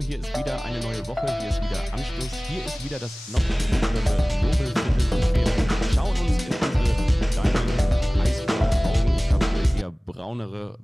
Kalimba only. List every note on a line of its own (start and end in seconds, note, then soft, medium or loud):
0.34 0.42 D5 medium
0.47 0.54 D5 medium
1.17 1.24 E5 medium
1.28 1.36 E5 medium
4.06 4.14 D5 medium
4.19 4.26 D5 medium
5.12 5.19 B4 medium
5.22 5.31 B4 medium
7.79 7.87 D5 medium
7.92 7.98 D5 medium
8.61 8.68 E5 medium
8.72 8.80 E5 medium